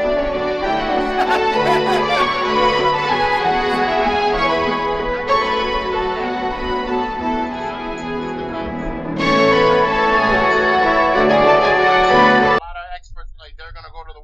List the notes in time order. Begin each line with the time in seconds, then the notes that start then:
Already playing: D4 D5
0.03 F#3 B3
0.17 C#4 C#5
0.34 F#3 B3 D4 F#4 D5
0.63 D2 E4 G4 G5
0.78 F#4 F#5
0.94 F#3 B3 D4
1.25 F#3 B3 F#4 A4 A5
1.55 D2 F#4 B4 B5
1.86 F#3 B3 G#4
2.03 D5 D6
2.18 F#3 B3 F#4 C#5 C#6
2.47 D2 B4 B5
2.78 F#3 B3 B4
2.95 A4 A5
3.10 F#3 B3 G#4 G#5
3.41 E2 F#4 G#4 F#5
3.72 G#3 B3
3.88 E4 E5
4.04 G#3 B3 G#4 G#5
4.34 E2 E4 C#5 C#6
4.49 B4 B5
4.66 G#3 B3 G#4
4.97 G#3 B3 B4
5.28 F#2 F#3 A3 A4 C#5 C#6
5.43 B4 B5
5.60 F#4
5.91 F#3 A3 A4 A5
6.22 D2 F#3 B3 F#4 F#5
6.53 F#3 B3 B4 B5
6.87 F#3 B3 F#4 A4 A5
7.19 E2 E3 B3 E4 A4 A5
7.27 E2
7.35 E2
7.43 E2
7.50 E2 E3 B3 E4 G#4 G#5
7.58 E2
7.67 E2
7.74 E2
7.83 E2
7.90 E2
7.98 E2
8.03 E2 G#4
8.13 E2
8.20 E2 F#4
8.27 E2
8.35 E2
8.42 E2
8.50 E2 E4
8.58 E2
8.66 E2
8.74 E2
8.82 E2
8.90 E2
8.97 E2
9.03 E2 D4
9.12 E2
9.18 A1 A2 E3 C#4 A4 C#5 C#6 A6, concert bass drum, crash
9.52 B3 B4 B5
9.86 A3 A4 C#5 A5
10.16 A1 A2 G#3 G#4 G#5
10.32 F#3 F#4 F#5
10.50 A4
10.83 E3 E4 C#5 E5
11.14 D2 D3 F#3 F#4 D5 F#5 A6
11.29 G#3 G#4 G#5
11.45 A3 A4 A5
11.62 G#3 G#4 G#5
11.78 F#3 F#4 F#5
12.10 D2 D3 B3 F#4 B4 B5
12.35 B5
12.40 A3 A4 A5